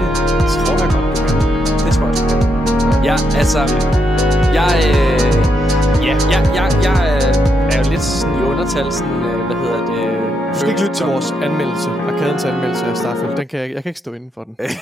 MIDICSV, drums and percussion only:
0, 0, Header, 1, 2, 480
1, 0, Start_track
1, 0, Key_signature, 6, "major"
1, 0, Tempo, 504202
1, 1819, Time_signature, 4, 2, 24, 8
1, 12771, End_track
2, 0, Start_track
2, 0, Title_t, "Drums"
2, 145, Note_on_c, 9, 82, 69
2, 240, Note_off_c, 9, 82, 0
2, 263, Note_on_c, 9, 82, 41
2, 359, Note_off_c, 9, 82, 0
2, 380, Note_on_c, 9, 36, 98
2, 381, Note_on_c, 9, 82, 31
2, 475, Note_off_c, 9, 36, 0
2, 476, Note_off_c, 9, 82, 0
2, 624, Note_on_c, 9, 82, 71
2, 719, Note_off_c, 9, 82, 0
2, 742, Note_on_c, 9, 82, 40
2, 837, Note_off_c, 9, 82, 0
2, 859, Note_on_c, 9, 36, 100
2, 861, Note_on_c, 9, 82, 32
2, 955, Note_off_c, 9, 36, 0
2, 956, Note_off_c, 9, 82, 0
2, 1101, Note_on_c, 9, 82, 67
2, 1196, Note_off_c, 9, 82, 0
2, 1219, Note_on_c, 9, 45, 59
2, 1219, Note_on_c, 9, 82, 39
2, 1314, Note_off_c, 9, 45, 0
2, 1314, Note_off_c, 9, 82, 0
2, 1339, Note_on_c, 9, 36, 89
2, 1339, Note_on_c, 9, 82, 29
2, 1434, Note_off_c, 9, 36, 0
2, 1434, Note_off_c, 9, 82, 0
2, 1579, Note_on_c, 9, 82, 67
2, 1674, Note_off_c, 9, 82, 0
2, 1699, Note_on_c, 9, 82, 41
2, 1795, Note_off_c, 9, 82, 0
2, 1819, Note_on_c, 9, 36, 98
2, 1819, Note_on_c, 9, 82, 28
2, 1914, Note_off_c, 9, 36, 0
2, 1914, Note_off_c, 9, 82, 0
2, 2055, Note_on_c, 9, 82, 70
2, 2151, Note_off_c, 9, 82, 0
2, 2178, Note_on_c, 9, 82, 39
2, 2273, Note_off_c, 9, 82, 0
2, 2299, Note_on_c, 9, 36, 96
2, 2299, Note_on_c, 9, 82, 28
2, 2394, Note_off_c, 9, 36, 0
2, 2394, Note_off_c, 9, 82, 0
2, 2540, Note_on_c, 9, 82, 71
2, 2635, Note_off_c, 9, 82, 0
2, 2662, Note_on_c, 9, 82, 37
2, 2757, Note_off_c, 9, 82, 0
2, 2778, Note_on_c, 9, 36, 98
2, 2783, Note_on_c, 9, 82, 30
2, 2873, Note_off_c, 9, 36, 0
2, 2878, Note_off_c, 9, 82, 0
2, 3023, Note_on_c, 9, 82, 63
2, 3118, Note_off_c, 9, 82, 0
2, 3144, Note_on_c, 9, 82, 38
2, 3240, Note_off_c, 9, 82, 0
2, 3258, Note_on_c, 9, 36, 89
2, 3260, Note_on_c, 9, 82, 30
2, 3354, Note_off_c, 9, 36, 0
2, 3355, Note_off_c, 9, 82, 0
2, 3500, Note_on_c, 9, 82, 63
2, 3596, Note_off_c, 9, 82, 0
2, 3621, Note_on_c, 9, 82, 40
2, 3716, Note_off_c, 9, 82, 0
2, 3738, Note_on_c, 9, 36, 97
2, 3742, Note_on_c, 9, 82, 27
2, 3833, Note_off_c, 9, 36, 0
2, 3838, Note_off_c, 9, 82, 0
2, 3984, Note_on_c, 9, 82, 69
2, 4079, Note_off_c, 9, 82, 0
2, 4105, Note_on_c, 9, 82, 36
2, 4200, Note_off_c, 9, 82, 0
2, 4218, Note_on_c, 9, 36, 95
2, 4223, Note_on_c, 9, 82, 30
2, 4313, Note_off_c, 9, 36, 0
2, 4318, Note_off_c, 9, 82, 0
2, 4462, Note_on_c, 9, 82, 68
2, 4557, Note_off_c, 9, 82, 0
2, 4581, Note_on_c, 9, 82, 37
2, 4676, Note_off_c, 9, 82, 0
2, 4699, Note_on_c, 9, 36, 106
2, 4700, Note_on_c, 9, 82, 31
2, 4794, Note_off_c, 9, 36, 0
2, 4795, Note_off_c, 9, 82, 0
2, 4940, Note_on_c, 9, 82, 63
2, 5035, Note_off_c, 9, 82, 0
2, 5062, Note_on_c, 9, 45, 60
2, 5062, Note_on_c, 9, 82, 39
2, 5158, Note_off_c, 9, 45, 0
2, 5158, Note_off_c, 9, 82, 0
2, 5179, Note_on_c, 9, 36, 91
2, 5180, Note_on_c, 9, 82, 30
2, 5274, Note_off_c, 9, 36, 0
2, 5275, Note_off_c, 9, 82, 0
2, 5419, Note_on_c, 9, 82, 67
2, 5515, Note_off_c, 9, 82, 0
2, 5543, Note_on_c, 9, 82, 39
2, 5638, Note_off_c, 9, 82, 0
2, 5659, Note_on_c, 9, 36, 89
2, 5661, Note_on_c, 9, 82, 30
2, 5754, Note_off_c, 9, 36, 0
2, 5757, Note_off_c, 9, 82, 0
2, 5901, Note_on_c, 9, 82, 71
2, 5996, Note_off_c, 9, 82, 0
2, 6019, Note_on_c, 9, 82, 40
2, 6114, Note_off_c, 9, 82, 0
2, 6138, Note_on_c, 9, 36, 101
2, 6139, Note_on_c, 9, 82, 31
2, 6234, Note_off_c, 9, 36, 0
2, 6235, Note_off_c, 9, 82, 0
2, 6382, Note_on_c, 9, 45, 63
2, 6382, Note_on_c, 9, 82, 70
2, 6477, Note_off_c, 9, 45, 0
2, 6477, Note_off_c, 9, 82, 0
2, 6498, Note_on_c, 9, 82, 40
2, 6594, Note_off_c, 9, 82, 0
2, 6619, Note_on_c, 9, 36, 102
2, 6620, Note_on_c, 9, 82, 30
2, 6714, Note_off_c, 9, 36, 0
2, 6715, Note_off_c, 9, 82, 0
2, 6860, Note_on_c, 9, 82, 67
2, 6955, Note_off_c, 9, 82, 0
2, 6983, Note_on_c, 9, 82, 40
2, 7078, Note_off_c, 9, 82, 0
2, 7098, Note_on_c, 9, 36, 94
2, 7102, Note_on_c, 9, 82, 28
2, 7193, Note_off_c, 9, 36, 0
2, 7197, Note_off_c, 9, 82, 0
2, 7341, Note_on_c, 9, 82, 69
2, 7436, Note_off_c, 9, 82, 0
2, 7461, Note_on_c, 9, 82, 40
2, 7556, Note_off_c, 9, 82, 0
2, 12771, End_track
0, 0, End_of_file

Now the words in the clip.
Det tror jeg godt, du kan. Det tror jeg også, du kan. Ja, ja altså, jeg, øh, Ja, jeg, jeg, jeg er jo lidt sådan i undertal, sådan, øh, hvad hedder det? Du skal ikke lytte til vores anmeldelse, Arkadens anmeldelse af Starfield. Den kan jeg, jeg kan ikke stå inden for den.